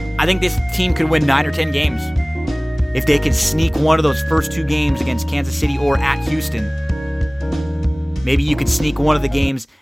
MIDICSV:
0, 0, Header, 1, 5, 480
1, 0, Start_track
1, 0, Key_signature, -5, "major"
1, 0, Tempo, 631579
1, 1398, Time_signature, 4, 2, 24, 8
1, 7212, End_track
2, 0, Start_track
2, 0, Title_t, "Flute"
2, 0, Program_c, 0, 73
2, 0, Note_on_c, 0, 77, 93
2, 200, Note_on_c, 0, 78, 85
2, 212, Note_off_c, 0, 77, 0
2, 448, Note_on_c, 0, 77, 96
2, 460, Note_off_c, 0, 78, 0
2, 917, Note_off_c, 0, 77, 0
2, 922, Note_on_c, 0, 75, 97
2, 1407, Note_on_c, 0, 78, 104
2, 1418, Note_off_c, 0, 75, 0
2, 1643, Note_off_c, 0, 78, 0
2, 1651, Note_on_c, 0, 77, 87
2, 1869, Note_off_c, 0, 77, 0
2, 1896, Note_on_c, 0, 75, 83
2, 2111, Note_off_c, 0, 75, 0
2, 2127, Note_on_c, 0, 75, 97
2, 2856, Note_off_c, 0, 75, 0
2, 3091, Note_on_c, 0, 73, 99
2, 3574, Note_on_c, 0, 82, 101
2, 3585, Note_off_c, 0, 73, 0
2, 4046, Note_off_c, 0, 82, 0
2, 4286, Note_on_c, 0, 80, 111
2, 4763, Note_on_c, 0, 75, 92
2, 4775, Note_off_c, 0, 80, 0
2, 4998, Note_on_c, 0, 73, 91
2, 5010, Note_off_c, 0, 75, 0
2, 5959, Note_off_c, 0, 73, 0
2, 7212, End_track
3, 0, Start_track
3, 0, Title_t, "Tine electric piano"
3, 0, Program_c, 1, 4
3, 0, Note_on_c, 1, 53, 70
3, 0, Note_on_c, 1, 60, 69
3, 0, Note_on_c, 1, 63, 68
3, 0, Note_on_c, 1, 70, 77
3, 441, Note_off_c, 1, 53, 0
3, 445, Note_off_c, 1, 60, 0
3, 447, Note_off_c, 1, 63, 0
3, 451, Note_off_c, 1, 70, 0
3, 670, Note_on_c, 1, 65, 71
3, 678, Note_on_c, 1, 60, 64
3, 685, Note_on_c, 1, 63, 65
3, 691, Note_on_c, 1, 70, 80
3, 1207, Note_off_c, 1, 65, 0
3, 1211, Note_off_c, 1, 60, 0
3, 1214, Note_off_c, 1, 63, 0
3, 1217, Note_off_c, 1, 70, 0
3, 1394, Note_on_c, 1, 54, 72
3, 1401, Note_on_c, 1, 61, 62
3, 1408, Note_on_c, 1, 63, 67
3, 1418, Note_on_c, 1, 66, 82
3, 1663, Note_off_c, 1, 54, 0
3, 1666, Note_off_c, 1, 61, 0
3, 1669, Note_off_c, 1, 63, 0
3, 1675, Note_off_c, 1, 66, 0
3, 1786, Note_on_c, 1, 65, 68
3, 1795, Note_on_c, 1, 61, 63
3, 1802, Note_off_c, 1, 65, 0
3, 1803, Note_on_c, 1, 63, 64
3, 1811, Note_on_c, 1, 65, 67
3, 1837, Note_off_c, 1, 65, 0
3, 1859, Note_on_c, 1, 66, 85
3, 2356, Note_on_c, 1, 56, 74
3, 2358, Note_off_c, 1, 66, 0
3, 2361, Note_off_c, 1, 61, 0
3, 2361, Note_on_c, 1, 60, 70
3, 2365, Note_off_c, 1, 63, 0
3, 2367, Note_on_c, 1, 66, 69
3, 2375, Note_on_c, 1, 70, 88
3, 2562, Note_off_c, 1, 56, 0
3, 2565, Note_off_c, 1, 60, 0
3, 2568, Note_off_c, 1, 66, 0
3, 2572, Note_off_c, 1, 70, 0
3, 2599, Note_on_c, 1, 56, 73
3, 2611, Note_on_c, 1, 60, 64
3, 2615, Note_on_c, 1, 66, 63
3, 2622, Note_on_c, 1, 70, 77
3, 3131, Note_off_c, 1, 56, 0
3, 3137, Note_off_c, 1, 60, 0
3, 3139, Note_off_c, 1, 66, 0
3, 3143, Note_off_c, 1, 70, 0
3, 3312, Note_on_c, 1, 53, 75
3, 3321, Note_on_c, 1, 61, 68
3, 3328, Note_on_c, 1, 63, 70
3, 3335, Note_on_c, 1, 70, 82
3, 3582, Note_off_c, 1, 53, 0
3, 3586, Note_off_c, 1, 61, 0
3, 3590, Note_off_c, 1, 63, 0
3, 3593, Note_off_c, 1, 70, 0
3, 3709, Note_on_c, 1, 53, 76
3, 3719, Note_on_c, 1, 61, 70
3, 3727, Note_on_c, 1, 63, 74
3, 3731, Note_on_c, 1, 73, 82
3, 4288, Note_off_c, 1, 53, 0
3, 4293, Note_off_c, 1, 61, 0
3, 4297, Note_off_c, 1, 63, 0
3, 4299, Note_off_c, 1, 73, 0
3, 4520, Note_on_c, 1, 53, 70
3, 4530, Note_on_c, 1, 61, 66
3, 4536, Note_on_c, 1, 63, 62
3, 4540, Note_on_c, 1, 70, 85
3, 5052, Note_off_c, 1, 53, 0
3, 5057, Note_off_c, 1, 61, 0
3, 5060, Note_off_c, 1, 63, 0
3, 5062, Note_off_c, 1, 70, 0
3, 5235, Note_on_c, 1, 53, 77
3, 5243, Note_on_c, 1, 61, 70
3, 5251, Note_on_c, 1, 63, 68
3, 5255, Note_on_c, 1, 70, 88
3, 5503, Note_off_c, 1, 53, 0
3, 5507, Note_off_c, 1, 61, 0
3, 5511, Note_off_c, 1, 63, 0
3, 5513, Note_off_c, 1, 70, 0
3, 5626, Note_on_c, 1, 51, 67
3, 5633, Note_on_c, 1, 61, 80
3, 5638, Note_on_c, 1, 63, 83
3, 5646, Note_on_c, 1, 70, 93
3, 5665, Note_off_c, 1, 51, 0
3, 5674, Note_on_c, 1, 53, 84
3, 6210, Note_off_c, 1, 61, 0
3, 6213, Note_off_c, 1, 63, 0
3, 6216, Note_off_c, 1, 70, 0
3, 6230, Note_off_c, 1, 53, 0
3, 6439, Note_on_c, 1, 53, 82
3, 6445, Note_on_c, 1, 61, 76
3, 6450, Note_on_c, 1, 63, 80
3, 6456, Note_on_c, 1, 64, 75
3, 6510, Note_off_c, 1, 64, 0
3, 6510, Note_on_c, 1, 65, 88
3, 6841, Note_on_c, 1, 82, 60
3, 6843, Note_on_c, 1, 77, 51
3, 6919, Note_off_c, 1, 82, 0
3, 6921, Note_off_c, 1, 77, 0
3, 6921, Note_on_c, 1, 80, 65
3, 6924, Note_on_c, 1, 75, 59
3, 6971, Note_off_c, 1, 53, 0
3, 6974, Note_off_c, 1, 61, 0
3, 6977, Note_off_c, 1, 63, 0
3, 7007, Note_off_c, 1, 65, 0
3, 7065, Note_off_c, 1, 80, 0
3, 7066, Note_off_c, 1, 75, 0
3, 7075, Note_on_c, 1, 77, 67
3, 7080, Note_on_c, 1, 72, 53
3, 7158, Note_on_c, 1, 53, 54
3, 7163, Note_on_c, 1, 58, 46
3, 7166, Note_on_c, 1, 63, 62
3, 7212, Note_off_c, 1, 53, 0
3, 7212, Note_off_c, 1, 58, 0
3, 7212, Note_off_c, 1, 63, 0
3, 7212, Note_off_c, 1, 72, 0
3, 7212, Note_off_c, 1, 77, 0
3, 7212, End_track
4, 0, Start_track
4, 0, Title_t, "Fingered electric bass"
4, 0, Program_c, 2, 33
4, 0, Note_on_c, 2, 32, 90
4, 416, Note_off_c, 2, 32, 0
4, 438, Note_on_c, 2, 34, 94
4, 667, Note_off_c, 2, 34, 0
4, 678, Note_on_c, 2, 36, 96
4, 907, Note_off_c, 2, 36, 0
4, 918, Note_on_c, 2, 40, 97
4, 1374, Note_off_c, 2, 40, 0
4, 1399, Note_on_c, 2, 39, 100
4, 1855, Note_off_c, 2, 39, 0
4, 1881, Note_on_c, 2, 34, 87
4, 2336, Note_off_c, 2, 34, 0
4, 2358, Note_on_c, 2, 32, 96
4, 2586, Note_off_c, 2, 32, 0
4, 2600, Note_on_c, 2, 30, 98
4, 2827, Note_off_c, 2, 30, 0
4, 2847, Note_on_c, 2, 38, 94
4, 3299, Note_off_c, 2, 38, 0
4, 3326, Note_on_c, 2, 37, 104
4, 3801, Note_off_c, 2, 37, 0
4, 3801, Note_on_c, 2, 39, 103
4, 4256, Note_off_c, 2, 39, 0
4, 4283, Note_on_c, 2, 36, 94
4, 4509, Note_off_c, 2, 36, 0
4, 4521, Note_on_c, 2, 34, 91
4, 4748, Note_off_c, 2, 34, 0
4, 4755, Note_on_c, 2, 38, 87
4, 5213, Note_off_c, 2, 38, 0
4, 5242, Note_on_c, 2, 37, 104
4, 5697, Note_off_c, 2, 37, 0
4, 5719, Note_on_c, 2, 39, 90
4, 6175, Note_off_c, 2, 39, 0
4, 6202, Note_on_c, 2, 36, 99
4, 6428, Note_off_c, 2, 36, 0
4, 6441, Note_on_c, 2, 34, 99
4, 6668, Note_off_c, 2, 34, 0
4, 6685, Note_on_c, 2, 32, 90
4, 7138, Note_off_c, 2, 32, 0
4, 7166, Note_on_c, 2, 37, 94
4, 7212, Note_off_c, 2, 37, 0
4, 7212, End_track
5, 0, Start_track
5, 0, Title_t, "Drums"
5, 195, Note_on_c, 9, 51, 47
5, 271, Note_off_c, 9, 51, 0
5, 352, Note_on_c, 9, 38, 36
5, 428, Note_off_c, 9, 38, 0
5, 437, Note_on_c, 9, 51, 79
5, 439, Note_on_c, 9, 36, 84
5, 513, Note_off_c, 9, 51, 0
5, 515, Note_off_c, 9, 36, 0
5, 680, Note_on_c, 9, 36, 88
5, 685, Note_on_c, 9, 51, 51
5, 756, Note_off_c, 9, 36, 0
5, 761, Note_off_c, 9, 51, 0
5, 917, Note_on_c, 9, 44, 55
5, 917, Note_on_c, 9, 51, 81
5, 929, Note_on_c, 9, 38, 115
5, 993, Note_off_c, 9, 44, 0
5, 993, Note_off_c, 9, 51, 0
5, 1005, Note_off_c, 9, 38, 0
5, 1161, Note_on_c, 9, 51, 73
5, 1237, Note_off_c, 9, 51, 0
5, 1307, Note_on_c, 9, 51, 37
5, 1383, Note_off_c, 9, 51, 0
5, 1396, Note_on_c, 9, 51, 66
5, 1401, Note_on_c, 9, 36, 118
5, 1472, Note_off_c, 9, 51, 0
5, 1477, Note_off_c, 9, 36, 0
5, 1642, Note_on_c, 9, 36, 91
5, 1651, Note_on_c, 9, 51, 53
5, 1718, Note_off_c, 9, 36, 0
5, 1727, Note_off_c, 9, 51, 0
5, 1878, Note_on_c, 9, 44, 55
5, 1878, Note_on_c, 9, 51, 74
5, 1884, Note_on_c, 9, 38, 103
5, 1954, Note_off_c, 9, 44, 0
5, 1954, Note_off_c, 9, 51, 0
5, 1960, Note_off_c, 9, 38, 0
5, 2113, Note_on_c, 9, 51, 51
5, 2122, Note_on_c, 9, 36, 85
5, 2189, Note_off_c, 9, 51, 0
5, 2198, Note_off_c, 9, 36, 0
5, 2360, Note_on_c, 9, 51, 84
5, 2436, Note_off_c, 9, 51, 0
5, 2516, Note_on_c, 9, 36, 85
5, 2592, Note_off_c, 9, 36, 0
5, 2609, Note_on_c, 9, 51, 53
5, 2685, Note_off_c, 9, 51, 0
5, 2758, Note_on_c, 9, 36, 81
5, 2834, Note_off_c, 9, 36, 0
5, 2845, Note_on_c, 9, 44, 55
5, 2845, Note_on_c, 9, 51, 82
5, 2856, Note_on_c, 9, 38, 112
5, 2921, Note_off_c, 9, 44, 0
5, 2921, Note_off_c, 9, 51, 0
5, 2932, Note_off_c, 9, 38, 0
5, 3094, Note_on_c, 9, 51, 71
5, 3170, Note_off_c, 9, 51, 0
5, 3237, Note_on_c, 9, 51, 38
5, 3247, Note_on_c, 9, 38, 34
5, 3313, Note_off_c, 9, 51, 0
5, 3321, Note_on_c, 9, 51, 65
5, 3323, Note_off_c, 9, 38, 0
5, 3324, Note_on_c, 9, 36, 119
5, 3397, Note_off_c, 9, 51, 0
5, 3400, Note_off_c, 9, 36, 0
5, 3567, Note_on_c, 9, 38, 37
5, 3577, Note_on_c, 9, 51, 52
5, 3643, Note_off_c, 9, 38, 0
5, 3653, Note_off_c, 9, 51, 0
5, 3717, Note_on_c, 9, 36, 90
5, 3793, Note_off_c, 9, 36, 0
5, 3799, Note_on_c, 9, 44, 52
5, 3799, Note_on_c, 9, 51, 72
5, 3805, Note_on_c, 9, 38, 102
5, 3875, Note_off_c, 9, 44, 0
5, 3875, Note_off_c, 9, 51, 0
5, 3881, Note_off_c, 9, 38, 0
5, 4036, Note_on_c, 9, 51, 49
5, 4112, Note_off_c, 9, 51, 0
5, 4281, Note_on_c, 9, 36, 88
5, 4283, Note_on_c, 9, 51, 88
5, 4357, Note_off_c, 9, 36, 0
5, 4359, Note_off_c, 9, 51, 0
5, 4521, Note_on_c, 9, 36, 89
5, 4524, Note_on_c, 9, 51, 51
5, 4597, Note_off_c, 9, 36, 0
5, 4600, Note_off_c, 9, 51, 0
5, 4680, Note_on_c, 9, 51, 44
5, 4756, Note_off_c, 9, 51, 0
5, 4757, Note_on_c, 9, 44, 58
5, 4757, Note_on_c, 9, 51, 82
5, 4768, Note_on_c, 9, 38, 119
5, 4833, Note_off_c, 9, 44, 0
5, 4833, Note_off_c, 9, 51, 0
5, 4844, Note_off_c, 9, 38, 0
5, 5001, Note_on_c, 9, 51, 72
5, 5077, Note_off_c, 9, 51, 0
5, 5150, Note_on_c, 9, 51, 37
5, 5226, Note_off_c, 9, 51, 0
5, 5237, Note_on_c, 9, 51, 72
5, 5241, Note_on_c, 9, 36, 113
5, 5313, Note_off_c, 9, 51, 0
5, 5317, Note_off_c, 9, 36, 0
5, 5481, Note_on_c, 9, 36, 86
5, 5492, Note_on_c, 9, 51, 51
5, 5557, Note_off_c, 9, 36, 0
5, 5568, Note_off_c, 9, 51, 0
5, 5628, Note_on_c, 9, 51, 45
5, 5704, Note_off_c, 9, 51, 0
5, 5715, Note_on_c, 9, 44, 50
5, 5715, Note_on_c, 9, 51, 71
5, 5720, Note_on_c, 9, 38, 106
5, 5791, Note_off_c, 9, 44, 0
5, 5791, Note_off_c, 9, 51, 0
5, 5796, Note_off_c, 9, 38, 0
5, 5950, Note_on_c, 9, 51, 49
5, 5961, Note_on_c, 9, 36, 81
5, 6026, Note_off_c, 9, 51, 0
5, 6037, Note_off_c, 9, 36, 0
5, 6199, Note_on_c, 9, 51, 80
5, 6275, Note_off_c, 9, 51, 0
5, 6355, Note_on_c, 9, 36, 92
5, 6431, Note_off_c, 9, 36, 0
5, 6446, Note_on_c, 9, 51, 51
5, 6522, Note_off_c, 9, 51, 0
5, 6596, Note_on_c, 9, 36, 86
5, 6672, Note_off_c, 9, 36, 0
5, 6678, Note_on_c, 9, 44, 58
5, 6678, Note_on_c, 9, 51, 83
5, 6689, Note_on_c, 9, 38, 113
5, 6754, Note_off_c, 9, 44, 0
5, 6754, Note_off_c, 9, 51, 0
5, 6765, Note_off_c, 9, 38, 0
5, 6927, Note_on_c, 9, 51, 72
5, 7003, Note_off_c, 9, 51, 0
5, 7161, Note_on_c, 9, 51, 69
5, 7162, Note_on_c, 9, 36, 111
5, 7212, Note_off_c, 9, 36, 0
5, 7212, Note_off_c, 9, 51, 0
5, 7212, End_track
0, 0, End_of_file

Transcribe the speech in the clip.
I think this team could win nine or ten games if they can sneak one of those first two games against Kansas City or at Houston. Maybe you can sneak one of the games